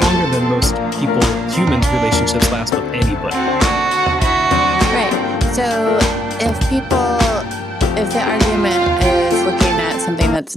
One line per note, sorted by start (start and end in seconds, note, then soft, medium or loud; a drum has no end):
0.00 0.58 F1 medium
0.00 0.58 F2 medium
0.00 0.60 F2 medium
0.00 2.68 F3 medium
0.00 0.64 C4 medium
0.00 0.63 F4 medium
0.00 0.60 G4 medium
0.00 0.64 G4 medium
0.00 0.60 A4 medium
0.00 0.64 A4 medium
0.00 0.44 A4 loud
0.00 0.38 C5 medium
0.00 0.60 C5 medium
0.00 0.44 A5 loud
0.00 kick loud
0.00 snare medium
0.00 clap medium
0.00 closed hi-hat medium
0.03 clap medium
0.33 0.65 C4 medium
0.33 closed hi-hat medium
0.62 2.68 A#1 medium
0.62 2.70 A#2 medium
0.62 2.68 A#2 medium
0.62 0.95 A#3 medium
0.62 2.70 D4 medium
0.62 0.95 D4 medium
0.62 0.95 F4 medium
0.62 0.95 A#4 medium
0.62 2.70 F5 medium
0.62 2.70 A#5 medium
0.62 kick loud
0.62 closed hi-hat loud
0.92 1.25 A3 medium
0.92 closed hi-hat medium
1.06 1.83 A#3 medium
1.06 1.83 D4 medium
1.06 1.83 F4 medium
1.06 1.83 A#4 medium
1.21 kick loud
1.21 snare loud
1.21 clap medium
1.21 closed hi-hat medium
1.23 1.54 A#3 medium
1.23 clap medium
1.52 1.82 C4 medium
1.52 closed hi-hat medium
1.67 floor tom medium
1.82 2.39 D4 loud
1.82 kick loud
1.82 closed hi-hat medium
2.12 2.72 A#3 medium
2.12 2.70 D4 medium
2.12 2.72 F4 medium
2.12 2.72 A#4 medium
2.12 closed hi-hat medium
2.12 floor tom medium
2.41 kick loud
2.41 snare loud
2.41 clap medium
2.41 closed hi-hat medium
2.43 clap medium
2.71 5.09 D2 medium
2.71 5.08 D2 medium
2.71 5.09 D3 medium
2.71 5.08 D3 medium
2.71 3.31 C4 medium
2.71 3.32 D4 medium
2.71 5.09 E4 medium
2.71 3.32 F#4 medium
2.71 3.32 A4 loud
2.71 5.09 C5 medium
2.71 5.09 A5 medium
2.71 closed hi-hat medium
3.02 kick loud
3.02 closed hi-hat medium
3.31 3.64 C4 loud
3.31 3.56 F#4 medium
3.31 3.56 F#5 medium
3.31 closed hi-hat medium
3.46 4.22 C4 medium
3.46 4.22 D4 medium
3.46 4.23 F#4 medium
3.46 4.23 C5 medium
3.61 3.86 D4 medium
3.61 4.21 F#4 loud
3.61 3.86 D5 medium
3.61 kick loud
3.61 snare loud
3.61 clap medium
3.61 closed hi-hat medium
3.91 4.15 F#4 loud
3.91 4.15 F#5 loud
3.91 closed hi-hat medium
4.06 floor tom medium
4.21 4.46 E4 medium
4.21 5.12 F#4 loud
4.21 4.46 E5 loud
4.21 kick loud
4.21 closed hi-hat medium
4.51 5.12 F#3 medium
4.51 5.11 C4 medium
4.51 4.75 D4 medium
4.51 5.10 D4 medium
4.51 5.12 C5 medium
4.51 4.75 D5 loud
4.51 closed hi-hat medium
4.51 floor tom medium
4.80 5.24 A4 loud
4.80 5.24 G5 loud
4.80 kick loud
4.80 snare medium
4.80 clap medium
4.80 closed hi-hat medium
4.82 clap medium
5.11 7.48 G1 medium
5.11 7.79 G2 medium
5.11 7.48 G2 medium
5.11 10.36 F3 medium
5.11 5.71 A#3 medium
5.11 7.79 A#3 medium
5.11 5.40 C4 medium
5.11 5.72 D4 medium
5.11 5.72 F4 medium
5.11 5.72 G4 medium
5.11 10.17 G5 medium
5.11 10.17 A5 medium
5.11 closed hi-hat medium
5.41 5.69 A#3 medium
5.41 kick loud
5.41 closed hi-hat medium
5.71 6.58 D4 medium
5.71 closed hi-hat medium
5.86 6.62 A#3 medium
5.86 6.62 D4 medium
5.86 6.62 F4 medium
5.86 6.63 A#4 medium
6.01 kick loud
6.01 snare loud
6.01 clap medium
6.01 closed hi-hat medium
6.31 closed hi-hat medium
6.46 floor tom medium
6.61 kick loud
6.61 closed hi-hat medium
6.91 7.56 A#3 medium
6.91 7.56 D4 medium
6.91 7.57 F4 medium
6.91 7.57 G4 medium
6.91 closed hi-hat medium
6.91 floor tom medium
7.20 kick loud
7.20 snare medium
7.20 clap medium
7.20 closed hi-hat medium
7.51 closed hi-hat medium
7.81 10.17 F1 medium
7.81 10.19 F2 medium
7.81 10.17 F2 medium
7.81 8.14 A3 medium
7.81 10.19 C4 medium
7.81 8.14 C4 medium
7.81 8.14 F4 medium
7.81 8.14 G4 medium
7.81 kick loud
7.81 closed hi-hat medium
8.11 8.44 C4 medium
8.11 8.35 G4 medium
8.11 8.35 G5 medium
8.11 closed hi-hat medium
8.26 9.02 A3 medium
8.26 9.02 C4 medium
8.26 9.03 F4 medium
8.26 9.03 G4 medium
8.40 8.65 F4 medium
8.40 9.02 F4 loud
8.40 8.65 E5 medium
8.40 kick loud
8.40 snare loud
8.40 clap medium
8.40 closed hi-hat medium
8.71 8.95 F4 loud
8.71 8.95 F5 loud
8.71 closed hi-hat medium
8.86 floor tom medium
9.01 9.58 F4 medium
9.01 9.25 G4 medium
9.01 9.25 G5 loud
9.01 kick loud
9.01 closed hi-hat medium
9.31 9.96 A3 medium
9.31 9.97 C4 medium
9.31 9.97 F4 medium
9.31 9.55 G4 medium
9.31 9.97 A4 medium
9.31 9.55 G5 loud
9.31 closed hi-hat medium
9.60 10.04 A4 loud
9.60 kick loud
9.60 snare medium
9.60 clap medium
9.60 closed hi-hat medium
9.61 10.04 A5 loud
9.61 clap medium
9.91 10.06 C4 medium
9.91 closed hi-hat medium
10.20 10.36 A#1 medium
10.20 10.36 A#2 medium
10.20 10.36 A#3 medium
10.20 10.36 D4 medium
10.20 10.36 F4 medium
10.20 10.36 A#4 medium
10.20 10.36 F5 medium
10.20 10.36 A#5 medium
10.20 kick loud
10.20 closed hi-hat medium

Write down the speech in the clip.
longer than most people, humans' relationships last with anybody. Right. So if people, if the argument is looking at something that's